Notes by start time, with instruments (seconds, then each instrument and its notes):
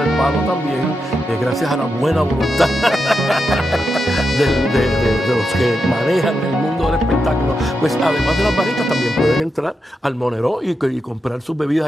Already playing: string section C#3 F#3 C#4 D#4 F#4, grand piano A#3 C#4 D#4 F#4, muted trumpet A#4
0.06 analog synth bass D#2, clean electric guitar A#3
0.35 clean electric guitar G#3
0.54 muted clean electric guitar stroke
0.65 analog synth bass D#3
0.83 analog synth bass D#3, clean electric guitar F#3
0.94 muted clean electric guitar stroke
1.13 analog synth bass D#2, clean electric guitar A#3
1.23 muted clean electric guitar stroke
1.52 clean electric guitar C#4
1.71 clean electric guitar C#4
1.82 clean electric guitar A#3
2.01 muted clean electric guitar stroke
2.12 analog synth bass F#2
2.30 analog synth bass C2, clean electric guitar A#3
2.40 analog synth bass C#2, string section E3 G#3 B3 C#4, grand piano B3 D#4 E4 G#4, clean electric guitar B3, muted trumpet C#5
2.70 clean electric guitar G#3
2.89 muted trumpet D#5, muted clean electric guitar stroke
3.00 analog synth bass C#3
3.18 analog synth bass C#3, clean electric guitar F#3
3.29 muted trumpet D#5, muted clean electric guitar stroke
3.48 analog synth bass C#2, clean electric guitar G#3
3.58 analog synth bass E2, muted trumpet B4, muted clean electric guitar stroke
3.88 clean electric guitar B3
4.07 analog synth bass F#2, clean electric guitar B3
4.17 analog synth bass C#2, clean electric guitar G#3
4.36 muted clean electric guitar stroke
4.47 analog synth bass F1, grand piano B3 D#4 E4 G#4
4.65 clean electric guitar G#3, muted trumpet C#5
4.75 analog synth bass F#1, string section E3 F#3 A#3, grand piano A#3 C#4 E4 G#4, clean electric guitar A#3
5.05 clean electric guitar G#3
5.24 muted clean electric guitar stroke
5.35 analog synth bass F#2
5.54 analog synth bass F#2, clean electric guitar F#3
5.64 muted clean electric guitar stroke
5.84 analog synth bass F#2, clean electric guitar A#3
5.94 muted clean electric guitar stroke
6.23 clean electric guitar G#3
6.42 clean electric guitar F#3
6.53 clean electric guitar G#3, grand piano F#5
6.72 muted clean electric guitar stroke
6.82 analog synth bass F#1, grand piano G#5
7.01 analog synth bass A#1, clean electric guitar A#3
7.11 analog synth bass B1, grand piano A#2 C#4 D#4 F#4, string section C#3 F#3 C#4 D#4 B4, clean electric guitar B3
7.41 muted clean electric guitar stroke
7.60 analog synth bass C#2, clean electric guitar A#3
7.70 analog synth bass B2
7.90 analog synth bass B2
8.00 clean electric guitar C#4, muted trumpet B4
8.19 analog synth bass B1
8.29 analog synth bass B1, muted clean electric guitar stroke
8.58 clean electric guitar A#3
8.77 clean electric guitar B3
8.88 clean electric guitar A#3, muted trumpet B4
9.16 analog synth bass D#2, string section F#3 A#3 D#4 F#4, grand piano A#3 C#4 D#4 F#4, muted trumpet C#5, muted clean electric guitar stroke
9.36 analog synth bass D2, clean electric guitar F#3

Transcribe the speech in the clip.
el palo también, eh, gracias a la buena voluntad del- de, de- de los que manejan el mundo del espectáculo. Pues además de las barritas, también pueden entrar al Monero y, y comprar sus bebidas